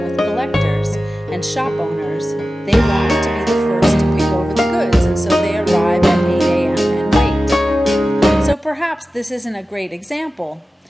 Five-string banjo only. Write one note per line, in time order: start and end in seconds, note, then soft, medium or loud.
0.00 0.18 C#5 medium
0.19 0.54 D#5 medium
0.54 1.96 C#5 medium
2.74 3.11 A#4 medium
3.10 3.79 C#5 medium
3.83 4.52 D#5 medium
4.59 5.27 F5 medium
5.32 6.06 D#5 medium
6.06 6.83 C5 medium
7.16 7.52 G#4 medium
7.52 8.20 C#5 medium
8.25 8.53 D#5 medium